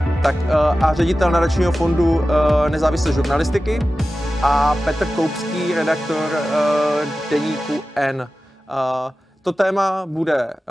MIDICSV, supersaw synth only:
0, 0, Header, 1, 2, 480
1, 0, Start_track
1, 0, Key_signature, 3, "major"
1, 0, Tempo, 375000
1, 1272, Time_signature, 4, 2, 24, 8
1, 12504, End_track
2, 0, Start_track
2, 0, Title_t, "Supersaw synth"
2, 0, Program_c, 0, 81
2, 72, Note_on_c, 0, 62, 87
2, 72, Note_on_c, 0, 69, 78
2, 72, Note_on_c, 0, 71, 79
2, 72, Note_on_c, 0, 76, 80
2, 72, Note_on_c, 0, 81, 99
2, 181, Note_off_c, 0, 62, 0
2, 181, Note_off_c, 0, 69, 0
2, 181, Note_off_c, 0, 71, 0
2, 181, Note_off_c, 0, 76, 0
2, 181, Note_off_c, 0, 81, 0
2, 200, Note_on_c, 0, 62, 88
2, 200, Note_on_c, 0, 69, 84
2, 200, Note_on_c, 0, 71, 81
2, 200, Note_on_c, 0, 76, 86
2, 200, Note_on_c, 0, 78, 98
2, 409, Note_off_c, 0, 62, 0
2, 409, Note_off_c, 0, 69, 0
2, 409, Note_off_c, 0, 71, 0
2, 409, Note_off_c, 0, 76, 0
2, 409, Note_off_c, 0, 78, 0
2, 440, Note_on_c, 0, 62, 79
2, 440, Note_on_c, 0, 69, 75
2, 440, Note_on_c, 0, 71, 71
2, 440, Note_on_c, 0, 76, 70
2, 440, Note_on_c, 0, 78, 88
2, 654, Note_off_c, 0, 62, 0
2, 654, Note_off_c, 0, 69, 0
2, 654, Note_off_c, 0, 76, 0
2, 654, Note_off_c, 0, 78, 0
2, 655, Note_off_c, 0, 71, 0
2, 680, Note_on_c, 0, 62, 74
2, 680, Note_on_c, 0, 69, 64
2, 680, Note_on_c, 0, 71, 65
2, 680, Note_on_c, 0, 76, 64
2, 680, Note_on_c, 0, 78, 81
2, 765, Note_off_c, 0, 62, 0
2, 765, Note_off_c, 0, 76, 0
2, 766, Note_off_c, 0, 69, 0
2, 766, Note_off_c, 0, 71, 0
2, 766, Note_off_c, 0, 78, 0
2, 792, Note_on_c, 0, 62, 79
2, 793, Note_on_c, 0, 69, 72
2, 793, Note_on_c, 0, 71, 72
2, 793, Note_on_c, 0, 76, 73
2, 793, Note_on_c, 0, 83, 92
2, 889, Note_off_c, 0, 62, 0
2, 890, Note_off_c, 0, 69, 0
2, 890, Note_off_c, 0, 71, 0
2, 890, Note_off_c, 0, 76, 0
2, 890, Note_off_c, 0, 83, 0
2, 919, Note_on_c, 0, 76, 74
2, 919, Note_on_c, 0, 81, 91
2, 920, Note_on_c, 0, 60, 80
2, 920, Note_on_c, 0, 67, 76
2, 920, Note_on_c, 0, 74, 70
2, 1245, Note_off_c, 0, 60, 0
2, 1245, Note_off_c, 0, 67, 0
2, 1245, Note_off_c, 0, 74, 0
2, 1245, Note_off_c, 0, 76, 0
2, 1245, Note_off_c, 0, 81, 0
2, 1273, Note_on_c, 0, 60, 93
2, 1273, Note_on_c, 0, 67, 80
2, 1273, Note_on_c, 0, 74, 82
2, 1273, Note_on_c, 0, 76, 81
2, 1273, Note_on_c, 0, 81, 97
2, 1850, Note_off_c, 0, 60, 0
2, 1850, Note_off_c, 0, 67, 0
2, 1850, Note_off_c, 0, 74, 0
2, 1850, Note_off_c, 0, 76, 0
2, 1850, Note_off_c, 0, 81, 0
2, 1880, Note_on_c, 0, 60, 70
2, 1880, Note_on_c, 0, 67, 63
2, 1880, Note_on_c, 0, 76, 64
2, 1880, Note_on_c, 0, 81, 78
2, 1881, Note_on_c, 0, 74, 65
2, 1966, Note_off_c, 0, 60, 0
2, 1966, Note_off_c, 0, 67, 0
2, 1966, Note_off_c, 0, 74, 0
2, 1966, Note_off_c, 0, 76, 0
2, 1966, Note_off_c, 0, 81, 0
2, 1992, Note_on_c, 0, 67, 83
2, 1992, Note_on_c, 0, 84, 96
2, 1993, Note_on_c, 0, 60, 88
2, 1993, Note_on_c, 0, 74, 81
2, 1993, Note_on_c, 0, 76, 76
2, 2101, Note_off_c, 0, 60, 0
2, 2101, Note_off_c, 0, 67, 0
2, 2101, Note_off_c, 0, 74, 0
2, 2101, Note_off_c, 0, 76, 0
2, 2101, Note_off_c, 0, 84, 0
2, 2120, Note_on_c, 0, 67, 82
2, 2120, Note_on_c, 0, 74, 84
2, 2120, Note_on_c, 0, 76, 83
2, 2120, Note_on_c, 0, 81, 99
2, 2121, Note_on_c, 0, 60, 88
2, 2330, Note_off_c, 0, 60, 0
2, 2330, Note_off_c, 0, 67, 0
2, 2330, Note_off_c, 0, 74, 0
2, 2330, Note_off_c, 0, 76, 0
2, 2330, Note_off_c, 0, 81, 0
2, 2360, Note_on_c, 0, 67, 73
2, 2360, Note_on_c, 0, 74, 74
2, 2361, Note_on_c, 0, 60, 80
2, 2361, Note_on_c, 0, 76, 75
2, 2361, Note_on_c, 0, 79, 88
2, 2575, Note_off_c, 0, 60, 0
2, 2575, Note_off_c, 0, 67, 0
2, 2575, Note_off_c, 0, 74, 0
2, 2575, Note_off_c, 0, 76, 0
2, 2575, Note_off_c, 0, 79, 0
2, 2600, Note_on_c, 0, 60, 76
2, 2600, Note_on_c, 0, 67, 65
2, 2600, Note_on_c, 0, 74, 68
2, 2600, Note_on_c, 0, 76, 65
2, 2600, Note_on_c, 0, 81, 80
2, 2685, Note_off_c, 0, 60, 0
2, 2685, Note_off_c, 0, 67, 0
2, 2685, Note_off_c, 0, 74, 0
2, 2685, Note_off_c, 0, 76, 0
2, 2685, Note_off_c, 0, 81, 0
2, 2712, Note_on_c, 0, 60, 79
2, 2712, Note_on_c, 0, 67, 76
2, 2712, Note_on_c, 0, 74, 74
2, 2712, Note_on_c, 0, 76, 74
2, 2712, Note_on_c, 0, 81, 91
2, 2809, Note_off_c, 0, 60, 0
2, 2809, Note_off_c, 0, 67, 0
2, 2809, Note_off_c, 0, 74, 0
2, 2809, Note_off_c, 0, 76, 0
2, 2809, Note_off_c, 0, 81, 0
2, 2839, Note_on_c, 0, 66, 73
2, 2839, Note_on_c, 0, 81, 88
2, 2840, Note_on_c, 0, 59, 82
2, 2840, Note_on_c, 0, 73, 73
2, 2840, Note_on_c, 0, 74, 70
2, 3165, Note_off_c, 0, 59, 0
2, 3165, Note_off_c, 0, 66, 0
2, 3165, Note_off_c, 0, 73, 0
2, 3165, Note_off_c, 0, 74, 0
2, 3165, Note_off_c, 0, 81, 0
2, 3193, Note_on_c, 0, 59, 88
2, 3193, Note_on_c, 0, 66, 83
2, 3193, Note_on_c, 0, 73, 82
2, 3193, Note_on_c, 0, 74, 82
2, 3193, Note_on_c, 0, 81, 99
2, 3770, Note_off_c, 0, 59, 0
2, 3770, Note_off_c, 0, 66, 0
2, 3770, Note_off_c, 0, 73, 0
2, 3770, Note_off_c, 0, 74, 0
2, 3770, Note_off_c, 0, 81, 0
2, 3800, Note_on_c, 0, 59, 71
2, 3800, Note_on_c, 0, 73, 63
2, 3800, Note_on_c, 0, 74, 63
2, 3800, Note_on_c, 0, 81, 75
2, 3801, Note_on_c, 0, 66, 63
2, 3886, Note_off_c, 0, 59, 0
2, 3886, Note_off_c, 0, 66, 0
2, 3886, Note_off_c, 0, 73, 0
2, 3886, Note_off_c, 0, 74, 0
2, 3886, Note_off_c, 0, 81, 0
2, 3912, Note_on_c, 0, 59, 86
2, 3912, Note_on_c, 0, 73, 78
2, 3912, Note_on_c, 0, 74, 77
2, 3912, Note_on_c, 0, 83, 93
2, 3913, Note_on_c, 0, 66, 80
2, 4021, Note_off_c, 0, 59, 0
2, 4021, Note_off_c, 0, 66, 0
2, 4021, Note_off_c, 0, 73, 0
2, 4021, Note_off_c, 0, 74, 0
2, 4021, Note_off_c, 0, 83, 0
2, 4039, Note_on_c, 0, 66, 84
2, 4039, Note_on_c, 0, 81, 96
2, 4040, Note_on_c, 0, 59, 90
2, 4040, Note_on_c, 0, 73, 82
2, 4040, Note_on_c, 0, 74, 83
2, 4249, Note_off_c, 0, 59, 0
2, 4249, Note_off_c, 0, 66, 0
2, 4249, Note_off_c, 0, 73, 0
2, 4249, Note_off_c, 0, 74, 0
2, 4249, Note_off_c, 0, 81, 0
2, 4279, Note_on_c, 0, 59, 80
2, 4279, Note_on_c, 0, 74, 73
2, 4280, Note_on_c, 0, 66, 73
2, 4280, Note_on_c, 0, 73, 73
2, 4280, Note_on_c, 0, 80, 87
2, 4370, Note_off_c, 0, 59, 0
2, 4370, Note_off_c, 0, 66, 0
2, 4370, Note_off_c, 0, 73, 0
2, 4370, Note_off_c, 0, 74, 0
2, 4370, Note_off_c, 0, 80, 0
2, 4392, Note_on_c, 0, 59, 72
2, 4392, Note_on_c, 0, 66, 67
2, 4392, Note_on_c, 0, 73, 67
2, 4392, Note_on_c, 0, 74, 68
2, 4392, Note_on_c, 0, 81, 82
2, 4489, Note_off_c, 0, 59, 0
2, 4489, Note_off_c, 0, 66, 0
2, 4489, Note_off_c, 0, 73, 0
2, 4489, Note_off_c, 0, 74, 0
2, 4489, Note_off_c, 0, 81, 0
2, 4520, Note_on_c, 0, 59, 90
2, 4520, Note_on_c, 0, 66, 85
2, 4520, Note_on_c, 0, 74, 83
2, 4520, Note_on_c, 0, 85, 102
2, 4521, Note_on_c, 0, 73, 87
2, 4846, Note_off_c, 0, 59, 0
2, 4846, Note_off_c, 0, 66, 0
2, 4846, Note_off_c, 0, 73, 0
2, 4846, Note_off_c, 0, 74, 0
2, 4846, Note_off_c, 0, 85, 0
2, 4872, Note_on_c, 0, 59, 86
2, 4872, Note_on_c, 0, 66, 82
2, 4872, Note_on_c, 0, 74, 79
2, 4872, Note_on_c, 0, 81, 95
2, 4873, Note_on_c, 0, 73, 79
2, 5085, Note_off_c, 0, 66, 0
2, 5085, Note_off_c, 0, 81, 0
2, 5086, Note_off_c, 0, 59, 0
2, 5086, Note_off_c, 0, 73, 0
2, 5086, Note_off_c, 0, 74, 0
2, 5113, Note_on_c, 0, 57, 82
2, 5113, Note_on_c, 0, 69, 73
2, 5113, Note_on_c, 0, 71, 77
2, 5113, Note_on_c, 0, 73, 74
2, 5113, Note_on_c, 0, 80, 87
2, 9925, Note_off_c, 0, 57, 0
2, 9925, Note_off_c, 0, 69, 0
2, 9926, Note_off_c, 0, 71, 0
2, 9926, Note_off_c, 0, 73, 0
2, 9926, Note_off_c, 0, 80, 0
2, 12504, End_track
0, 0, End_of_file